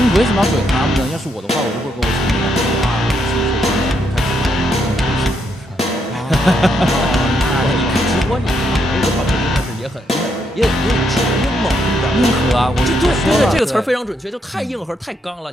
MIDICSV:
0, 0, Header, 1, 4, 480
1, 0, Start_track
1, 0, Tempo, 536673
1, 861, Time_signature, 4, 2, 24, 8
1, 12156, End_track
2, 0, Start_track
2, 0, Title_t, "Overdriven electric guitar"
2, 0, Program_c, 0, 29
2, 0, Note_on_c, 0, 36, 89
2, 0, Note_on_c, 0, 43, 92
2, 0, Note_on_c, 0, 48, 106
2, 127, Note_off_c, 0, 48, 0
2, 129, Note_off_c, 0, 36, 0
2, 131, Note_off_c, 0, 43, 0
2, 133, Note_on_c, 0, 41, 75
2, 138, Note_on_c, 0, 48, 90
2, 142, Note_on_c, 0, 53, 100
2, 364, Note_off_c, 0, 41, 0
2, 368, Note_on_c, 0, 36, 67
2, 369, Note_off_c, 0, 48, 0
2, 373, Note_on_c, 0, 43, 75
2, 374, Note_off_c, 0, 53, 0
2, 566, Note_off_c, 0, 36, 0
2, 569, Note_off_c, 0, 43, 0
2, 608, Note_on_c, 0, 36, 79
2, 612, Note_on_c, 0, 43, 84
2, 619, Note_on_c, 0, 48, 81
2, 847, Note_off_c, 0, 36, 0
2, 849, Note_off_c, 0, 43, 0
2, 853, Note_off_c, 0, 48, 0
2, 1804, Note_on_c, 0, 41, 78
2, 1809, Note_on_c, 0, 48, 94
2, 1818, Note_on_c, 0, 53, 100
2, 2035, Note_off_c, 0, 41, 0
2, 2039, Note_off_c, 0, 48, 0
2, 2039, Note_on_c, 0, 36, 84
2, 2046, Note_off_c, 0, 53, 0
2, 2047, Note_on_c, 0, 43, 90
2, 2050, Note_on_c, 0, 48, 96
2, 2517, Note_off_c, 0, 36, 0
2, 2521, Note_on_c, 0, 46, 82
2, 2525, Note_off_c, 0, 43, 0
2, 2527, Note_off_c, 0, 48, 0
2, 2528, Note_on_c, 0, 53, 73
2, 2532, Note_on_c, 0, 58, 81
2, 2751, Note_off_c, 0, 46, 0
2, 2755, Note_on_c, 0, 36, 93
2, 2757, Note_off_c, 0, 53, 0
2, 2761, Note_on_c, 0, 43, 90
2, 2762, Note_off_c, 0, 58, 0
2, 2766, Note_on_c, 0, 48, 103
2, 3238, Note_off_c, 0, 48, 0
2, 3240, Note_off_c, 0, 36, 0
2, 3243, Note_off_c, 0, 43, 0
2, 3245, Note_on_c, 0, 41, 80
2, 3249, Note_on_c, 0, 48, 90
2, 3254, Note_on_c, 0, 53, 85
2, 3479, Note_off_c, 0, 41, 0
2, 3482, Note_off_c, 0, 48, 0
2, 3483, Note_on_c, 0, 36, 54
2, 3485, Note_on_c, 0, 43, 73
2, 3490, Note_off_c, 0, 53, 0
2, 3683, Note_off_c, 0, 36, 0
2, 3685, Note_off_c, 0, 43, 0
2, 3730, Note_on_c, 0, 36, 93
2, 3737, Note_on_c, 0, 43, 106
2, 3743, Note_on_c, 0, 48, 92
2, 3968, Note_off_c, 0, 36, 0
2, 3971, Note_off_c, 0, 43, 0
2, 3971, Note_off_c, 0, 48, 0
2, 3979, Note_on_c, 0, 41, 82
2, 3982, Note_on_c, 0, 48, 104
2, 3989, Note_on_c, 0, 53, 101
2, 4212, Note_off_c, 0, 41, 0
2, 4214, Note_off_c, 0, 48, 0
2, 4217, Note_off_c, 0, 53, 0
2, 4217, Note_on_c, 0, 36, 57
2, 4220, Note_on_c, 0, 43, 72
2, 4411, Note_off_c, 0, 36, 0
2, 4412, Note_off_c, 0, 43, 0
2, 4447, Note_on_c, 0, 36, 83
2, 4453, Note_on_c, 0, 43, 72
2, 4463, Note_on_c, 0, 48, 82
2, 4687, Note_off_c, 0, 36, 0
2, 4689, Note_off_c, 0, 43, 0
2, 4694, Note_off_c, 0, 48, 0
2, 5653, Note_on_c, 0, 46, 102
2, 5663, Note_on_c, 0, 53, 103
2, 5665, Note_on_c, 0, 58, 88
2, 6127, Note_off_c, 0, 46, 0
2, 6129, Note_off_c, 0, 53, 0
2, 6130, Note_on_c, 0, 41, 92
2, 6136, Note_off_c, 0, 58, 0
2, 6136, Note_on_c, 0, 48, 99
2, 6139, Note_on_c, 0, 53, 91
2, 6369, Note_off_c, 0, 41, 0
2, 6373, Note_off_c, 0, 48, 0
2, 6373, Note_on_c, 0, 36, 78
2, 6374, Note_off_c, 0, 53, 0
2, 6380, Note_on_c, 0, 43, 75
2, 6385, Note_on_c, 0, 48, 86
2, 6596, Note_off_c, 0, 36, 0
2, 6601, Note_off_c, 0, 43, 0
2, 6607, Note_off_c, 0, 48, 0
2, 6607, Note_on_c, 0, 36, 100
2, 6611, Note_on_c, 0, 43, 92
2, 6618, Note_on_c, 0, 48, 103
2, 7088, Note_off_c, 0, 48, 0
2, 7089, Note_off_c, 0, 36, 0
2, 7091, Note_off_c, 0, 43, 0
2, 7095, Note_on_c, 0, 41, 92
2, 7099, Note_on_c, 0, 48, 74
2, 7107, Note_on_c, 0, 53, 90
2, 7333, Note_off_c, 0, 41, 0
2, 7335, Note_off_c, 0, 48, 0
2, 7336, Note_on_c, 0, 36, 54
2, 7338, Note_off_c, 0, 53, 0
2, 7340, Note_on_c, 0, 43, 59
2, 7533, Note_off_c, 0, 36, 0
2, 7534, Note_off_c, 0, 43, 0
2, 7575, Note_on_c, 0, 36, 101
2, 7581, Note_on_c, 0, 43, 98
2, 7586, Note_on_c, 0, 48, 110
2, 7812, Note_off_c, 0, 48, 0
2, 7813, Note_off_c, 0, 36, 0
2, 7816, Note_off_c, 0, 43, 0
2, 7817, Note_on_c, 0, 41, 87
2, 7822, Note_on_c, 0, 48, 78
2, 7826, Note_on_c, 0, 53, 106
2, 8054, Note_off_c, 0, 41, 0
2, 8057, Note_off_c, 0, 48, 0
2, 8059, Note_off_c, 0, 53, 0
2, 8060, Note_on_c, 0, 43, 67
2, 8061, Note_on_c, 0, 36, 65
2, 8255, Note_off_c, 0, 43, 0
2, 8256, Note_off_c, 0, 36, 0
2, 8289, Note_on_c, 0, 36, 77
2, 8299, Note_on_c, 0, 43, 66
2, 8303, Note_on_c, 0, 48, 85
2, 8531, Note_off_c, 0, 36, 0
2, 8536, Note_off_c, 0, 43, 0
2, 8538, Note_off_c, 0, 48, 0
2, 9494, Note_on_c, 0, 41, 89
2, 9496, Note_on_c, 0, 48, 94
2, 9505, Note_on_c, 0, 53, 106
2, 9732, Note_off_c, 0, 41, 0
2, 9734, Note_off_c, 0, 48, 0
2, 9736, Note_on_c, 0, 36, 85
2, 9739, Note_off_c, 0, 53, 0
2, 9742, Note_on_c, 0, 43, 82
2, 9749, Note_on_c, 0, 48, 88
2, 10214, Note_off_c, 0, 36, 0
2, 10217, Note_off_c, 0, 43, 0
2, 10218, Note_on_c, 0, 46, 68
2, 10221, Note_off_c, 0, 48, 0
2, 10225, Note_on_c, 0, 53, 76
2, 10229, Note_on_c, 0, 58, 95
2, 10455, Note_off_c, 0, 46, 0
2, 10459, Note_off_c, 0, 53, 0
2, 10459, Note_on_c, 0, 36, 95
2, 10461, Note_off_c, 0, 58, 0
2, 10465, Note_on_c, 0, 43, 103
2, 10468, Note_on_c, 0, 48, 107
2, 10929, Note_off_c, 0, 36, 0
2, 10931, Note_off_c, 0, 48, 0
2, 10933, Note_on_c, 0, 41, 84
2, 10938, Note_off_c, 0, 43, 0
2, 10941, Note_on_c, 0, 48, 94
2, 10945, Note_on_c, 0, 53, 91
2, 11172, Note_off_c, 0, 41, 0
2, 11176, Note_off_c, 0, 48, 0
2, 11176, Note_on_c, 0, 36, 55
2, 11178, Note_off_c, 0, 53, 0
2, 11183, Note_on_c, 0, 43, 71
2, 11372, Note_off_c, 0, 36, 0
2, 11376, Note_off_c, 0, 43, 0
2, 11416, Note_on_c, 0, 36, 88
2, 11423, Note_on_c, 0, 43, 90
2, 11433, Note_on_c, 0, 48, 94
2, 11648, Note_off_c, 0, 48, 0
2, 11651, Note_off_c, 0, 36, 0
2, 11654, Note_on_c, 0, 41, 93
2, 11655, Note_off_c, 0, 43, 0
2, 11659, Note_on_c, 0, 48, 85
2, 11665, Note_on_c, 0, 53, 99
2, 11892, Note_off_c, 0, 41, 0
2, 11894, Note_off_c, 0, 48, 0
2, 11896, Note_on_c, 0, 36, 63
2, 11897, Note_off_c, 0, 53, 0
2, 11901, Note_on_c, 0, 43, 79
2, 12092, Note_off_c, 0, 36, 0
2, 12094, Note_off_c, 0, 43, 0
2, 12156, End_track
3, 0, Start_track
3, 0, Title_t, "Picked electric bass"
3, 0, Program_c, 1, 34
3, 0, Note_on_c, 1, 24, 98
3, 125, Note_off_c, 1, 24, 0
3, 138, Note_on_c, 1, 29, 90
3, 363, Note_off_c, 1, 29, 0
3, 384, Note_on_c, 1, 24, 84
3, 606, Note_off_c, 1, 24, 0
3, 621, Note_on_c, 1, 24, 85
3, 844, Note_off_c, 1, 24, 0
3, 1813, Note_on_c, 1, 29, 99
3, 2039, Note_off_c, 1, 29, 0
3, 2050, Note_on_c, 1, 24, 101
3, 2501, Note_off_c, 1, 24, 0
3, 2536, Note_on_c, 1, 34, 77
3, 2761, Note_off_c, 1, 34, 0
3, 2778, Note_on_c, 1, 24, 93
3, 3225, Note_off_c, 1, 24, 0
3, 3262, Note_on_c, 1, 29, 84
3, 3484, Note_off_c, 1, 29, 0
3, 3497, Note_on_c, 1, 24, 74
3, 3721, Note_off_c, 1, 24, 0
3, 3736, Note_on_c, 1, 24, 91
3, 3961, Note_off_c, 1, 24, 0
3, 3978, Note_on_c, 1, 29, 88
3, 4202, Note_off_c, 1, 29, 0
3, 4222, Note_on_c, 1, 24, 86
3, 4444, Note_off_c, 1, 24, 0
3, 4463, Note_on_c, 1, 24, 80
3, 4685, Note_off_c, 1, 24, 0
3, 5670, Note_on_c, 1, 34, 91
3, 6113, Note_off_c, 1, 34, 0
3, 6144, Note_on_c, 1, 29, 92
3, 6367, Note_off_c, 1, 29, 0
3, 6390, Note_on_c, 1, 24, 88
3, 6611, Note_off_c, 1, 24, 0
3, 6630, Note_on_c, 1, 24, 80
3, 7074, Note_off_c, 1, 24, 0
3, 7108, Note_on_c, 1, 29, 84
3, 7330, Note_off_c, 1, 29, 0
3, 7346, Note_on_c, 1, 24, 69
3, 7569, Note_off_c, 1, 24, 0
3, 7589, Note_on_c, 1, 24, 94
3, 7810, Note_off_c, 1, 24, 0
3, 7832, Note_on_c, 1, 29, 97
3, 8053, Note_off_c, 1, 29, 0
3, 8063, Note_on_c, 1, 24, 83
3, 8288, Note_off_c, 1, 24, 0
3, 8306, Note_on_c, 1, 24, 84
3, 8530, Note_off_c, 1, 24, 0
3, 9511, Note_on_c, 1, 29, 98
3, 9732, Note_off_c, 1, 29, 0
3, 9749, Note_on_c, 1, 24, 94
3, 10194, Note_off_c, 1, 24, 0
3, 10229, Note_on_c, 1, 34, 87
3, 10451, Note_off_c, 1, 34, 0
3, 10468, Note_on_c, 1, 24, 92
3, 10914, Note_off_c, 1, 24, 0
3, 10946, Note_on_c, 1, 29, 83
3, 11169, Note_off_c, 1, 29, 0
3, 11186, Note_on_c, 1, 24, 71
3, 11409, Note_off_c, 1, 24, 0
3, 11430, Note_on_c, 1, 24, 92
3, 11651, Note_off_c, 1, 24, 0
3, 11672, Note_on_c, 1, 29, 97
3, 11891, Note_off_c, 1, 29, 0
3, 11914, Note_on_c, 1, 24, 86
3, 12132, Note_off_c, 1, 24, 0
3, 12156, End_track
4, 0, Start_track
4, 0, Title_t, "Drums"
4, 140, Note_on_c, 9, 36, 102
4, 230, Note_off_c, 9, 36, 0
4, 381, Note_on_c, 9, 46, 49
4, 382, Note_on_c, 9, 38, 105
4, 471, Note_off_c, 9, 46, 0
4, 472, Note_off_c, 9, 38, 0
4, 619, Note_on_c, 9, 36, 103
4, 708, Note_off_c, 9, 36, 0
4, 859, Note_on_c, 9, 36, 84
4, 862, Note_on_c, 9, 46, 54
4, 949, Note_off_c, 9, 36, 0
4, 951, Note_off_c, 9, 46, 0
4, 1335, Note_on_c, 9, 46, 50
4, 1336, Note_on_c, 9, 38, 101
4, 1425, Note_off_c, 9, 46, 0
4, 1426, Note_off_c, 9, 38, 0
4, 1812, Note_on_c, 9, 46, 47
4, 1813, Note_on_c, 9, 36, 90
4, 1901, Note_off_c, 9, 46, 0
4, 1902, Note_off_c, 9, 36, 0
4, 2054, Note_on_c, 9, 36, 100
4, 2143, Note_off_c, 9, 36, 0
4, 2289, Note_on_c, 9, 46, 49
4, 2290, Note_on_c, 9, 38, 86
4, 2379, Note_off_c, 9, 46, 0
4, 2380, Note_off_c, 9, 38, 0
4, 2534, Note_on_c, 9, 36, 99
4, 2624, Note_off_c, 9, 36, 0
4, 2775, Note_on_c, 9, 36, 104
4, 2776, Note_on_c, 9, 46, 48
4, 2864, Note_off_c, 9, 36, 0
4, 2866, Note_off_c, 9, 46, 0
4, 3249, Note_on_c, 9, 46, 51
4, 3250, Note_on_c, 9, 38, 119
4, 3338, Note_off_c, 9, 46, 0
4, 3339, Note_off_c, 9, 38, 0
4, 3497, Note_on_c, 9, 36, 89
4, 3587, Note_off_c, 9, 36, 0
4, 3737, Note_on_c, 9, 36, 100
4, 3737, Note_on_c, 9, 46, 53
4, 3826, Note_off_c, 9, 36, 0
4, 3826, Note_off_c, 9, 46, 0
4, 3979, Note_on_c, 9, 36, 95
4, 4068, Note_off_c, 9, 36, 0
4, 4220, Note_on_c, 9, 46, 51
4, 4221, Note_on_c, 9, 38, 99
4, 4310, Note_off_c, 9, 46, 0
4, 4311, Note_off_c, 9, 38, 0
4, 4463, Note_on_c, 9, 36, 104
4, 4552, Note_off_c, 9, 36, 0
4, 4704, Note_on_c, 9, 36, 103
4, 4709, Note_on_c, 9, 46, 53
4, 4794, Note_off_c, 9, 36, 0
4, 4799, Note_off_c, 9, 46, 0
4, 5181, Note_on_c, 9, 46, 54
4, 5182, Note_on_c, 9, 38, 117
4, 5271, Note_off_c, 9, 38, 0
4, 5271, Note_off_c, 9, 46, 0
4, 5667, Note_on_c, 9, 36, 101
4, 5668, Note_on_c, 9, 46, 54
4, 5756, Note_off_c, 9, 36, 0
4, 5758, Note_off_c, 9, 46, 0
4, 6152, Note_on_c, 9, 38, 92
4, 6152, Note_on_c, 9, 46, 50
4, 6241, Note_off_c, 9, 46, 0
4, 6242, Note_off_c, 9, 38, 0
4, 6388, Note_on_c, 9, 36, 94
4, 6393, Note_on_c, 9, 38, 30
4, 6477, Note_off_c, 9, 36, 0
4, 6483, Note_off_c, 9, 38, 0
4, 6627, Note_on_c, 9, 36, 89
4, 6635, Note_on_c, 9, 46, 48
4, 6717, Note_off_c, 9, 36, 0
4, 6724, Note_off_c, 9, 46, 0
4, 7115, Note_on_c, 9, 46, 50
4, 7116, Note_on_c, 9, 38, 115
4, 7204, Note_off_c, 9, 46, 0
4, 7205, Note_off_c, 9, 38, 0
4, 7348, Note_on_c, 9, 36, 96
4, 7438, Note_off_c, 9, 36, 0
4, 7589, Note_on_c, 9, 36, 91
4, 7597, Note_on_c, 9, 46, 49
4, 7678, Note_off_c, 9, 36, 0
4, 7687, Note_off_c, 9, 46, 0
4, 7830, Note_on_c, 9, 36, 99
4, 7919, Note_off_c, 9, 36, 0
4, 8075, Note_on_c, 9, 46, 51
4, 8076, Note_on_c, 9, 38, 109
4, 8165, Note_off_c, 9, 46, 0
4, 8166, Note_off_c, 9, 38, 0
4, 8310, Note_on_c, 9, 36, 97
4, 8399, Note_off_c, 9, 36, 0
4, 8550, Note_on_c, 9, 36, 94
4, 8555, Note_on_c, 9, 46, 47
4, 8640, Note_off_c, 9, 36, 0
4, 8645, Note_off_c, 9, 46, 0
4, 9030, Note_on_c, 9, 46, 54
4, 9031, Note_on_c, 9, 38, 111
4, 9119, Note_off_c, 9, 46, 0
4, 9120, Note_off_c, 9, 38, 0
4, 9510, Note_on_c, 9, 36, 105
4, 9516, Note_on_c, 9, 46, 49
4, 9599, Note_off_c, 9, 36, 0
4, 9605, Note_off_c, 9, 46, 0
4, 9748, Note_on_c, 9, 36, 95
4, 9838, Note_off_c, 9, 36, 0
4, 9987, Note_on_c, 9, 46, 49
4, 9988, Note_on_c, 9, 38, 101
4, 10077, Note_off_c, 9, 38, 0
4, 10077, Note_off_c, 9, 46, 0
4, 10231, Note_on_c, 9, 36, 99
4, 10320, Note_off_c, 9, 36, 0
4, 10469, Note_on_c, 9, 36, 96
4, 10471, Note_on_c, 9, 46, 45
4, 10558, Note_off_c, 9, 36, 0
4, 10560, Note_off_c, 9, 46, 0
4, 10942, Note_on_c, 9, 46, 50
4, 10943, Note_on_c, 9, 38, 107
4, 11032, Note_off_c, 9, 46, 0
4, 11033, Note_off_c, 9, 38, 0
4, 11190, Note_on_c, 9, 36, 96
4, 11279, Note_off_c, 9, 36, 0
4, 11429, Note_on_c, 9, 46, 44
4, 11430, Note_on_c, 9, 36, 94
4, 11519, Note_off_c, 9, 36, 0
4, 11519, Note_off_c, 9, 46, 0
4, 11670, Note_on_c, 9, 36, 95
4, 11760, Note_off_c, 9, 36, 0
4, 11906, Note_on_c, 9, 46, 46
4, 11907, Note_on_c, 9, 38, 101
4, 11996, Note_off_c, 9, 46, 0
4, 11997, Note_off_c, 9, 38, 0
4, 12156, End_track
0, 0, End_of_file